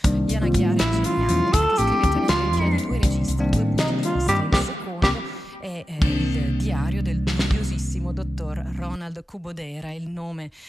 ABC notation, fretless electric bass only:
X:1
M:6/8
L:1/16
Q:3/8=80
K:Cdor
V:1 name="Fretless electric bass" clef=bass
C,,2 C,,2 A,,2 A,,,2 z A,,, =E,, z | D,, z A,,, z D,, z _D,,2 F,,2 z _C,, | C,,2 C,,2 A,,2 C,2 z C,, G,, z | C,, z3 C,, z6 z |
C,,12- | C,,12 |]